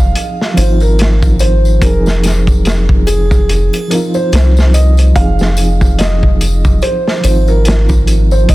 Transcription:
0.00 0.12 F1 medium
0.00 0.51 F3 medium
0.00 0.52 C4 medium
0.00 0.54 D#4 medium
0.00 0.55 G#4 medium
0.00 0.60 F5 loud
0.15 closed hi-hat medium
0.15 tambourine soft
0.41 snare soft
0.54 1.78 G#1 loud
0.54 1.76 F3 medium
0.54 1.77 C4 medium
0.54 0.81 C5 medium
0.54 closed hi-hat medium
0.54 tambourine medium
0.54 triangle medium
0.59 1.78 D#4 medium
0.59 1.80 F4 medium
0.80 1.42 A#4 medium
0.80 tambourine soft
0.99 snare loud
0.99 closed hi-hat medium
0.99 tambourine soft
1.23 kick medium
1.23 tambourine soft
1.39 1.83 C5 medium
1.39 closed hi-hat medium
1.39 tambourine medium
1.65 tambourine soft
1.79 3.45 F1 medium
1.79 3.84 F3 medium
1.79 3.86 C4 medium
1.79 3.11 A#4 loud
1.79 kick loud
1.79 closed hi-hat medium
1.79 tambourine medium
1.84 3.87 D#4 medium
1.84 3.88 G#4 medium
2.06 snare soft
2.06 tambourine soft
2.23 snare soft
2.23 closed hi-hat medium
2.23 tambourine medium
2.47 kick medium
2.47 tambourine soft
2.65 snare loud
2.65 closed hi-hat medium
2.65 tambourine soft
2.89 kick medium
3.07 3.93 G#4 medium
3.07 closed hi-hat medium
3.07 tambourine medium
3.07 triangle medium
3.31 kick medium
3.31 tambourine soft
3.49 3.70 F1 medium
3.49 closed hi-hat medium
3.49 tambourine soft
3.73 closed hi-hat soft
3.73 triangle medium
3.87 5.10 F3 medium
3.87 5.11 C4 medium
3.87 3.96 A#4 medium
3.87 closed hi-hat medium
3.87 tambourine medium
3.92 5.12 D#4 medium
3.92 5.13 F4 loud
4.14 4.76 C5 medium
4.14 tambourine soft
4.32 5.12 C2 medium
4.32 snare loud
4.32 closed hi-hat medium
4.32 tambourine soft
4.57 snare medium
4.57 tambourine soft
4.74 5.17 D#5 medium
4.74 closed hi-hat medium
4.74 tambourine medium
4.97 closed hi-hat soft
4.97 tambourine soft
5.13 6.79 F1 medium
5.13 7.18 F3 medium
5.13 7.19 C4 medium
5.13 6.01 F5 loud
5.13 kick loud
5.13 closed hi-hat medium
5.13 tambourine soft
5.18 7.20 D#4 medium
5.18 7.22 G#4 medium
5.39 snare medium
5.39 tambourine soft
5.57 closed hi-hat medium
5.57 tambourine medium
5.81 kick medium
5.81 tambourine soft
5.99 6.85 D#5 medium
5.99 snare loud
5.99 closed hi-hat medium
5.99 tambourine soft
6.23 kick medium
6.41 closed hi-hat medium
6.41 tambourine medium
6.65 kick medium
6.65 tambourine soft
6.82 7.21 C5 medium
6.82 closed hi-hat medium
6.82 tambourine soft
7.08 snare soft
7.21 8.45 G#1 medium
7.21 8.43 F3 medium
7.21 8.44 C4 medium
7.21 7.48 C5 medium
7.21 closed hi-hat medium
7.21 tambourine medium
7.21 triangle medium
7.26 8.45 D#4 medium
7.26 8.47 F4 medium
7.48 8.34 A#4 medium
7.48 tambourine soft
7.65 snare loud
7.65 closed hi-hat medium
7.65 tambourine soft
7.89 kick medium
7.89 tambourine soft
8.07 closed hi-hat medium
8.07 tambourine medium
8.31 8.48 C5 medium
8.31 tambourine soft
8.46 8.54 F1 medium
8.46 8.54 F3 medium
8.46 8.54 C4 medium
8.46 8.54 D#5 medium
8.46 kick loud
8.46 closed hi-hat medium
8.46 tambourine medium

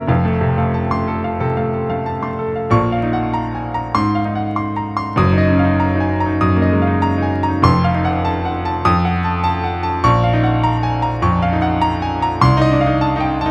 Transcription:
0.00 0.11 F#3 medium
0.00 0.11 A#3 medium
0.00 0.12 A#4 medium
0.00 0.12 E5 medium
0.00 0.11 A#5 medium
0.00 0.11 E6 loud
0.07 1.37 F1 medium
0.07 1.37 F2 medium
0.07 0.35 F5 medium
0.25 0.51 A3 medium
0.25 0.51 A4 medium
0.41 0.68 C3 medium
0.58 0.85 A3 medium
0.58 0.85 F5 medium
0.74 1.01 A5 medium
0.91 1.18 A3 medium
0.91 1.18 C6 medium
1.08 1.34 A4 medium
1.24 1.51 F5 medium
1.40 1.67 C3 medium
1.40 1.67 A4 medium
1.57 1.84 A3 medium
1.57 1.84 F5 medium
1.73 2.00 A4 medium
1.90 2.17 A3 medium
1.90 2.16 F5 medium
2.06 2.33 A5 medium
2.22 2.49 A3 medium
2.22 2.50 C6 medium
2.39 2.66 A4 medium
2.56 2.72 F5 medium
2.70 3.90 A#1 medium
2.70 3.91 A#2 medium
2.70 3.05 C#6 loud
2.92 3.26 F5 medium
3.03 3.19 D#4 medium
3.13 3.34 F#5 medium
3.34 3.66 A#5 medium
3.55 3.75 G#5 medium
3.74 3.95 A#5 medium
3.95 5.14 G#2 loud
3.95 4.27 C6 loud
4.15 4.48 F5 medium
4.25 4.41 D#4 medium
4.35 4.56 F#5 medium
4.56 4.89 C6 medium
4.76 4.97 A#5 medium
4.97 5.17 C6 medium
5.16 6.37 F#1 medium
5.16 6.37 F#2 loud
5.16 5.50 D#6 loud
5.33 5.58 D#4 medium
5.38 5.71 D#5 medium
5.48 5.64 C#4 medium
5.59 5.80 F5 medium
5.64 5.89 D#4 medium
5.80 6.13 A#5 medium
5.95 6.20 D#4 medium
6.00 6.21 G#5 medium
6.20 6.53 A#5 medium
6.26 6.51 D#4 medium
6.41 7.59 F#2 medium
6.41 6.74 D#6 loud
6.56 6.81 A#3 medium
6.62 6.94 D#5 medium
6.72 6.87 G#3 medium
6.82 7.02 F5 medium
6.87 7.11 D#4 medium
7.02 7.34 A#5 medium
7.18 7.42 D#4 medium
7.22 7.43 G#5 medium
7.43 7.63 A#5 medium
7.48 7.63 D#4 medium
7.62 8.80 F1 loud
7.62 8.81 F2 loud
7.62 7.96 C6 loud
7.84 8.17 F5 medium
7.94 8.09 D#4 medium
8.05 8.25 F#5 medium
8.25 8.56 A5 medium
8.45 8.65 F#5 medium
8.65 8.85 A5 medium
8.85 10.00 F2 loud
8.85 9.17 D#6 loud
9.05 9.36 F#5 medium
9.24 9.42 A5 medium
9.44 9.75 A5 loud
9.64 9.83 F#5 medium
9.83 10.03 A5 medium
10.04 11.19 A#1 loud
10.04 10.36 C#6 loud
10.24 10.55 F5 medium
10.33 10.48 D#4 medium
10.43 10.63 F#5 medium
10.63 10.95 A#5 loud
10.83 11.02 G#5 medium
11.02 11.34 A#5 medium
11.22 11.46 F2 loud
11.22 11.54 C#6 loud
11.42 11.74 F5 loud
11.53 11.67 D#4 medium
11.62 11.82 F#5 medium
11.82 12.14 A#5 loud
12.02 12.22 G#5 medium
12.22 12.42 A#5 loud
12.41 13.51 C2 loud
12.41 12.73 C6 loud
12.57 12.80 D#4 loud
12.61 12.93 D#5 loud
12.72 12.86 D4 medium
12.81 13.00 F5 medium
12.86 13.10 D#4 medium
13.01 13.32 A5 loud
13.16 13.39 D#4 medium
13.20 13.40 G5 medium
13.41 13.51 A5 loud
13.46 13.51 D#4 medium

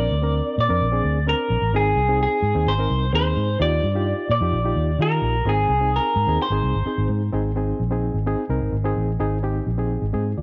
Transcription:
0.00 0.14 C4 medium
0.00 0.14 D4 medium
0.00 0.14 A#4 medium
0.00 0.55 D5 loud
0.11 0.40 D2 medium
0.22 0.57 C4 medium
0.22 0.57 D4 medium
0.22 0.57 A#4 medium
0.58 0.67 A#2 medium
0.58 1.29 D5 medium
0.69 0.79 F2 loud
0.69 0.86 C4 medium
0.69 0.86 D4 medium
0.69 0.87 A#4 medium
0.81 1.00 A#1 medium
0.92 1.18 C4 medium
0.92 1.18 D4 medium
0.92 1.18 G#4 medium
1.04 1.33 D2 medium
1.26 1.61 C4 medium
1.26 1.61 D4 medium
1.26 1.62 A#4 medium
1.26 1.76 A#4 medium
1.50 1.60 A#1 medium
1.62 1.72 A1 medium
1.73 1.92 G#1 loud
1.73 2.00 C4 medium
1.73 2.00 D#4 medium
1.73 2.00 G#4 medium
1.73 2.21 G#4 medium
1.96 2.25 C2 loud
2.09 2.43 C4 medium
2.09 2.43 D#4 medium
2.09 2.43 G#4 medium
2.23 2.69 G#4 loud
2.42 2.53 G#2 medium
2.55 2.65 D#2 medium
2.55 2.72 C4 medium
2.55 2.73 D#4 medium
2.55 2.73 G#4 medium
2.66 2.86 G#1 medium
2.66 3.14 C5 medium
2.78 3.04 C4 medium
2.78 3.05 D#4 medium
2.78 3.05 A#4 medium
2.90 3.09 C2 medium
3.13 3.32 D#2 loud
3.13 3.48 C4 medium
3.13 3.48 D#4 medium
3.13 3.48 G#4 medium
3.13 3.58 C5 medium
3.36 3.56 G#2 medium
3.60 3.79 D#2 loud
3.60 3.86 D#4 medium
3.60 3.86 F4 medium
3.60 3.86 G4 medium
3.60 4.30 D5 loud
3.83 4.12 G2 medium
3.95 4.29 D#4 medium
3.95 4.29 F4 medium
3.95 4.30 G4 medium
4.29 4.39 A#2 medium
4.29 5.02 D5 loud
4.41 4.51 F2 loud
4.41 4.59 D#4 medium
4.41 4.59 F4 medium
4.41 4.59 G4 medium
4.52 4.72 A#1 medium
4.64 4.90 D#4 medium
4.64 4.91 F4 medium
4.64 4.91 G4 medium
4.75 4.95 D#2 medium
4.99 5.19 D#3 loud
4.99 5.34 D#4 medium
4.99 5.34 F4 medium
4.99 5.35 G4 medium
4.99 5.49 A#4 medium
5.22 5.42 A#1 loud
5.45 5.65 G#1 loud
5.45 5.72 C4 medium
5.45 5.72 D#4 medium
5.45 5.72 G#4 medium
5.49 5.96 G#4 medium
5.68 5.98 C2 medium
5.80 6.15 C4 medium
5.80 6.16 D#4 medium
5.80 6.16 G#4 medium
5.96 6.38 A#4 medium
6.16 6.26 G#2 medium
6.27 6.37 D#2 medium
6.27 6.45 C4 medium
6.27 6.45 D#4 medium
6.27 6.46 G#4 medium
6.42 7.07 C5 medium
6.50 6.60 G#1 medium
6.50 6.77 C4 medium
6.50 6.77 D#4 medium
6.50 6.78 G#4 medium
6.62 6.72 C2 medium
6.74 6.84 G#1 medium
6.86 7.21 C4 medium
6.86 7.21 D#4 medium
6.86 7.21 G#4 medium
6.86 muted fingered electric bass stroke soft
6.98 7.08 G#1 medium
7.09 7.29 G#2 loud
7.33 7.72 G#1 loud
7.33 7.50 C4 medium
7.33 7.50 D#4 medium
7.33 7.51 G#4 medium
7.56 7.82 C4 medium
7.56 7.82 D#4 medium
7.56 7.83 G#4 medium
7.80 8.09 A#1 medium
7.91 8.17 C4 medium
7.91 8.17 D#4 medium
7.91 8.18 G#4 medium
8.14 8.34 G#1 medium
8.26 8.44 C4 medium
8.26 8.44 D#4 medium
8.26 8.44 G#4 loud
8.49 8.59 C2 medium
8.49 8.76 C4 medium
8.49 8.76 D#4 medium
8.49 8.76 A#4 medium
8.61 8.71 G#1 medium
8.72 8.92 G#1 loud
8.84 9.11 C4 medium
8.84 9.11 D#4 medium
8.84 9.11 G#4 loud
8.96 9.16 A1 medium
9.19 9.59 G#1 loud
9.19 9.37 C4 medium
9.19 9.37 D#4 medium
9.19 9.38 G#4 loud
9.43 9.69 C4 medium
9.43 9.69 D#4 medium
9.43 9.70 G4 medium
9.67 9.96 A#1 medium
9.78 10.04 C4 medium
9.78 10.04 D#4 medium
9.78 10.05 G#4 medium
10.02 10.12 G#1 medium
10.13 10.33 G#2 medium
10.13 10.31 C4 medium
10.13 10.31 D#4 medium
10.13 10.31 G#4 loud
10.38 10.43 D#2 medium
10.38 10.43 F4 soft
10.38 10.43 D5 medium

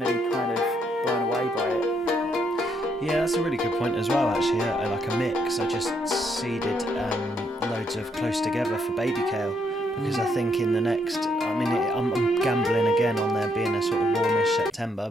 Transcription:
0.00 0.32 G4 medium
0.00 0.16 A#4 medium
0.05 0.26 A#3 medium
0.05 0.26 F4 loud
0.05 1.59 F4 medium
0.05 0.35 F4 medium
0.31 0.52 A#3 medium
0.31 0.52 F4 medium
0.31 1.08 G4 medium
0.31 0.58 G4 medium
0.56 0.77 A#3 medium
0.56 0.77 F4 medium
0.56 2.69 A#4 medium
0.56 1.10 A#4 medium
0.81 1.02 A#3 medium
0.81 1.02 F4 medium
1.07 1.27 A#3 medium
1.07 1.28 F4 loud
1.07 1.34 G4 medium
1.07 1.60 G4 medium
1.32 1.53 A#3 medium
1.32 1.53 F4 medium
1.32 2.59 G4 medium
1.57 1.68 A#3 medium
1.57 1.68 F4 medium
1.57 2.09 F4 medium
1.57 2.34 F4 medium
1.70 1.81 A#3 medium
1.70 1.81 F4 medium
1.82 2.03 A#3 medium
1.82 2.03 F4 medium
2.07 2.28 A#3 loud
2.07 2.36 D#4 medium
2.07 4.09 D#4 medium
2.07 2.29 F4 medium
2.33 2.54 A#3 medium
2.33 2.54 F4 medium
2.33 3.10 F4 medium
2.33 2.61 F4 medium
2.58 2.79 A#3 medium
2.58 2.79 F4 loud
2.58 4.61 G4 medium
2.58 3.10 G4 medium
2.83 3.04 A#3 medium
2.83 3.04 F4 medium
3.08 3.29 A#3 medium
3.08 3.30 F4 medium
3.08 3.59 F4 medium
3.08 3.57 F4 medium
3.33 3.54 A#3 medium
3.33 3.55 F4 medium
3.59 3.70 A#3 medium
3.59 4.34 F4 medium
3.59 3.70 F4 medium
3.59 4.13 F4 medium
3.72 3.83 A#3 medium
3.72 3.83 F4 medium
3.84 4.05 A#3 medium
3.84 4.05 F4 medium
4.10 4.30 F3 medium
4.10 4.30 C4 medium
4.10 5.86 D#4 medium
4.10 4.36 D#4 medium
4.35 4.56 F3 medium
4.35 4.56 C4 medium
4.35 5.12 F4 medium
4.35 4.63 F4 medium
4.59 4.81 F3 medium
4.59 4.81 C4 medium
4.59 6.96 G4 medium
4.59 5.14 G4 medium
4.85 5.06 F3 medium
4.85 5.06 C4 medium
5.10 5.31 F3 loud
5.10 5.31 C4 medium
5.10 7.64 F4 medium
5.10 5.90 F4 medium
5.35 5.56 F3 medium
5.35 5.56 C4 medium
5.60 5.71 F3 medium
5.60 5.72 C4 medium
5.73 5.84 F3 medium
5.73 5.84 C4 medium
5.85 6.07 F3 medium
5.85 6.07 C4 medium
5.85 8.14 D#4 medium
5.85 6.13 D#4 medium
6.11 6.32 C3 loud
6.11 6.32 G3 loud
6.11 9.33 A#3 medium
6.11 6.66 A#3 medium
6.36 6.57 C3 medium
6.36 6.57 G3 medium
6.62 6.83 C3 loud
6.62 6.83 G3 medium
6.66 6.80 B3 medium
6.80 6.95 A#3 medium
6.87 7.08 C3 medium
6.87 7.08 G3 medium
6.95 7.09 B3 medium
7.09 7.32 C3 loud
7.09 7.33 G3 loud
7.09 7.60 A#3 medium
7.37 7.58 C3 medium
7.37 7.58 G3 medium
7.62 7.73 C3 loud
7.62 7.73 G3 loud
7.75 7.86 C3 medium
7.75 7.86 G3 medium
7.87 8.08 C3 medium
7.87 8.08 G3 medium
8.13 8.65 D#4 medium
8.13 10.84 D#4 medium
8.63 9.16 F4 medium
8.63 10.14 F4 medium
9.07 11.19 A#4 medium
9.14 10.15 G4 medium
9.14 11.50 G4 medium
10.14 11.14 F4 medium
10.14 11.40 F4 medium
11.14 11.66 D#4 medium
11.14 13.85 D#4 medium
11.40 12.15 F4 medium
11.65 12.16 G4 medium
11.65 12.41 G4 medium
12.15 12.42 F4 loud
12.15 13.65 F4 medium
12.40 12.66 G4 loud
12.40 13.17 G4 medium
12.65 13.14 A#4 loud
12.65 14.15 A#4 loud
13.15 13.66 G4 loud
13.15 13.42 G4 medium
13.42 13.91 G4 medium
13.65 14.16 F4 loud
13.65 14.70 F4 medium
13.91 14.65 G4 medium
14.14 14.66 A#4 loud
14.14 14.29 A#4 medium
14.24 14.70 C5 medium
14.29 14.59 A#4 medium
14.59 14.70 A#4 medium
14.65 14.70 G4 medium

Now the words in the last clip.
to be kind of blown away by it. Yeah, that's a really good point as well. Actually, yeah, like a mix. I just seeded um, loads of close together for baby kale because I think in the next, I mean, it, I'm, I'm gambling again on there being a sort of warmish September